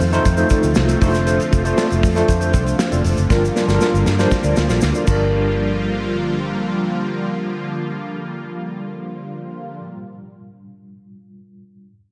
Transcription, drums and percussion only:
0.00 open hi-hat medium
0.00 shaker soft
0.13 snare soft
0.13 closed hi-hat medium
0.13 shaker soft
0.25 kick medium
0.25 closed hi-hat medium
0.25 shaker medium
0.37 closed hi-hat medium
0.37 shaker medium
0.49 kick medium
0.49 closed hi-hat medium
0.49 shaker medium
0.63 closed hi-hat soft
0.63 shaker medium
0.75 snare loud
0.75 shaker medium
0.89 closed hi-hat medium
0.89 shaker medium
1.01 kick loud
1.01 open hi-hat medium
1.01 shaker medium
1.14 snare soft
1.14 closed hi-hat medium
1.14 shaker soft
1.27 closed hi-hat medium
1.27 shaker medium
1.40 closed hi-hat medium
1.40 shaker soft
1.53 kick loud
1.53 closed hi-hat medium
1.53 shaker soft
1.65 closed hi-hat medium
1.65 shaker soft
1.78 snare loud
1.78 shaker medium
1.90 closed hi-hat medium
1.90 shaker soft
2.03 kick loud
2.03 open hi-hat medium
2.03 shaker medium
2.16 snare soft
2.16 closed hi-hat medium
2.16 shaker soft
2.28 kick medium
2.28 closed hi-hat medium
2.28 shaker medium
2.41 closed hi-hat medium
2.41 shaker medium
2.53 kick medium
2.53 closed hi-hat medium
2.53 shaker medium
2.66 closed hi-hat medium
2.66 shaker medium
2.79 snare loud
2.79 shaker medium
2.92 closed hi-hat medium
2.92 shaker soft
3.04 open hi-hat medium
3.04 shaker medium
3.17 closed hi-hat medium
3.17 shaker soft
3.30 kick loud
3.30 snare medium
3.30 shaker medium
3.45 shaker soft
3.56 snare medium
3.56 shaker soft
3.69 snare medium
3.69 shaker soft
3.81 snare medium
3.81 shaker medium
3.95 shaker soft
4.06 snare medium
4.06 shaker soft
4.19 snare medium
4.19 shaker soft
4.31 kick medium
4.31 snare medium
4.31 shaker medium
4.43 shaker medium
4.56 snare medium
4.56 shaker medium
4.70 snare medium
4.70 shaker medium
4.81 snare loud
4.81 shaker medium
4.95 shaker medium
5.07 kick medium
5.07 crash medium
5.07 shaker medium

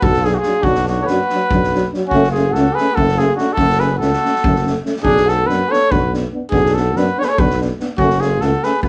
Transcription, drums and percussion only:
0.02 kick loud
0.13 snare soft
0.25 snare soft
0.43 snare soft
0.63 kick medium
0.75 snare soft
0.87 snare soft
1.07 snare soft
1.29 snare soft
1.51 kick medium
1.63 snare soft
1.75 snare soft
1.94 snare soft
2.11 kick medium
2.23 snare soft
2.34 snare soft
2.55 snare soft
2.78 snare soft
2.97 kick medium
3.08 snare soft
3.19 snare soft
3.38 snare soft
3.57 kick medium
3.70 snare soft
3.80 snare soft
4.01 snare soft
4.13 snare soft
4.25 snare soft
4.35 snare soft
4.44 kick loud
4.55 snare soft
4.67 snare soft
4.86 snare soft
4.96 snare soft
5.05 kick medium
5.17 snare soft
5.28 snare soft
5.49 snare soft
5.73 snare soft
5.92 kick loud
6.14 snare soft
6.52 kick medium
6.66 snare soft
6.77 snare soft
6.96 snare soft
7.21 snare soft
7.38 kick loud
7.50 snare soft
7.61 snare soft
7.80 snare soft
7.98 kick medium
8.10 snare soft
8.21 snare soft
8.41 snare soft
8.63 snare soft
8.83 kick medium

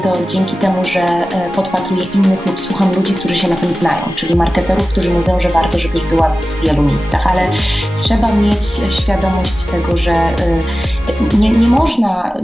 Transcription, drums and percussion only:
0.03 shaker soft
0.14 snare medium
0.14 shaker soft
0.26 shaker soft
0.38 open hi-hat loud
0.38 shaker medium
0.49 shaker soft
0.61 snare medium
0.61 shaker soft
0.73 shaker soft
0.84 snare medium
0.84 open hi-hat loud
0.84 shaker medium
0.96 shaker soft
1.07 snare medium
1.07 shaker soft
1.31 snare medium
1.31 open hi-hat loud
1.31 shaker medium
1.42 shaker soft
1.54 snare medium
1.54 shaker soft
1.77 snare medium
1.77 open hi-hat loud
1.77 shaker medium
1.89 shaker soft
2.00 snare medium
2.00 shaker soft
2.12 shaker soft
2.24 snare medium
2.24 open hi-hat loud
2.24 shaker medium
2.35 shaker soft
2.47 snare medium
2.47 shaker soft
2.58 snare medium
2.58 shaker soft
2.70 snare medium
2.70 open hi-hat loud
2.70 shaker medium
2.82 snare medium
2.82 shaker soft
2.93 snare loud
2.93 shaker soft
3.05 snare medium
3.17 snare loud
3.17 open hi-hat loud
3.17 shaker medium
3.28 snare medium
3.28 shaker soft
3.40 snare loud
3.40 shaker soft
3.46 snare medium
3.51 snare medium
3.51 shaker soft
3.57 snare medium
3.63 snare loud
3.63 open hi-hat loud
3.63 shaker medium
3.69 snare medium
3.75 snare medium
3.75 shaker soft
3.81 snare medium
4.33 kick loud
4.33 crash loud
4.33 shaker soft
4.45 shaker soft
4.56 open hi-hat loud
4.56 shaker medium
4.68 shaker soft
4.79 kick loud
4.79 snare loud
4.79 shaker soft
5.03 open hi-hat loud
5.03 shaker medium
5.14 shaker soft
5.26 kick loud
5.26 shaker soft
5.49 open hi-hat loud
5.49 shaker medium
5.61 shaker soft
5.72 kick loud
5.72 snare loud
5.72 shaker soft
5.84 shaker soft
5.96 open hi-hat loud
5.96 shaker medium
6.08 shaker soft
6.19 kick loud
6.19 shaker soft
6.31 shaker soft
6.42 open hi-hat loud
6.42 shaker medium
6.54 shaker soft
6.65 kick loud
6.65 snare loud
6.65 shaker soft
6.89 open hi-hat loud
6.89 shaker medium
7.01 shaker soft
7.12 kick loud
7.12 shaker soft
7.35 open hi-hat loud
7.35 shaker medium
7.47 shaker soft
7.58 kick loud
7.58 snare loud
7.58 shaker soft
7.70 shaker soft
7.82 open hi-hat loud
7.82 shaker medium
7.94 shaker soft
8.05 kick loud
8.05 shaker soft
8.17 shaker soft
8.28 open hi-hat loud
8.28 shaker medium
8.40 shaker soft
8.51 kick loud
8.51 snare loud
8.51 shaker soft
8.75 open hi-hat loud
8.75 shaker medium
8.87 shaker soft
8.98 kick loud
8.98 shaker soft
9.21 open hi-hat loud
9.21 shaker medium
9.33 shaker soft
9.45 kick loud
9.45 snare loud
9.45 shaker soft
9.57 shaker soft
9.68 open hi-hat loud
9.68 shaker medium
9.80 shaker soft
9.91 kick loud
9.91 shaker soft
10.03 shaker soft
10.14 open hi-hat loud
10.14 shaker medium
10.26 shaker soft
10.38 kick loud
10.38 snare loud
10.38 shaker soft
10.61 open hi-hat loud
10.61 shaker medium
10.73 shaker soft
10.84 kick loud
10.84 shaker soft
11.07 open hi-hat loud
11.07 shaker medium
11.19 shaker soft
11.30 kick loud
11.30 snare loud
11.30 shaker soft
11.42 shaker soft
11.54 open hi-hat loud
11.54 shaker medium
11.65 open hi-hat medium
11.65 shaker soft
11.77 kick loud
11.77 shaker soft

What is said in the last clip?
to dzięki temu, że y, podpatruję innych lub słucham ludzi, którzy się na tym znają, czyli marketerów, którzy mówią, że warto, żebyś była w wielu miejscach, ale trzeba mieć świadomość tego, że nie, nie można